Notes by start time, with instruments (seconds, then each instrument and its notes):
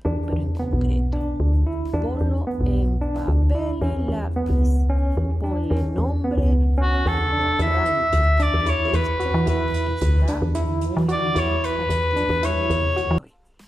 0.05 fm bass E2, tine electric piano D4
0.32 fm bass E2
0.59 tine electric piano B3
0.73 fm bass B1
1.13 tine electric piano D4
1.40 fm bass D2
1.67 tine electric piano E4
1.93 fm bass E2, tine electric piano D4
2.21 fm bass E2
2.47 tine electric piano B3
2.61 fm bass B1
3.01 tine electric piano D4
3.28 fm bass D2
3.55 tine electric piano E4
3.81 fm bass E2, tine electric piano C#4
4.08 fm bass E2
4.36 tine electric piano B3
4.49 fm bass C#2
4.90 tine electric piano C#4
5.17 fm bass E2
5.44 tine electric piano D4
5.70 fm bass E2, tine electric piano C#4
5.98 fm bass E2
6.24 tine electric piano B3
6.37 fm bass C#2
6.78 tine electric piano C#4, soprano saxophone F#4
7.06 fm bass E2, soprano saxophone A4
7.32 tine electric piano D4
7.59 fm bass E2, tine electric piano E4, soprano saxophone E5, closed hi-hat
7.85 closed hi-hat
8.12 fm bass D2, closed hi-hat
8.39 tine electric piano D4, soprano saxophone D5, closed hi-hat
8.54 fm bass E2
8.66 tine electric piano E4, soprano saxophone C#5, closed hi-hat
8.93 fm bass E2, soprano saxophone B4, closed hi-hat
9.20 tine electric piano F#4, closed hi-hat
9.34 fm bass E3
9.46 fm bass E2, tine electric piano E4, soprano saxophone B4, closed hi-hat
9.74 closed hi-hat
10.01 fm bass D2, closed hi-hat
10.27 tine electric piano D4, closed hi-hat
10.42 fm bass E2
10.55 tine electric piano E4, closed hi-hat
10.81 closed hi-hat
10.97 fm bass E3
11.09 tine electric piano F#4, soprano saxophone D5, closed hi-hat
11.35 fm bass E2, tine electric piano E4, soprano saxophone C#5, closed hi-hat
11.64 soprano saxophone B4, closed hi-hat
11.89 fm bass E2, closed hi-hat
12.16 tine electric piano D4, closed hi-hat
12.30 fm bass E2
12.43 tine electric piano E4, soprano saxophone C#5, closed hi-hat
12.70 fm bass E2, closed hi-hat
12.97 tine electric piano F#4, closed hi-hat
13.11 fm bass E3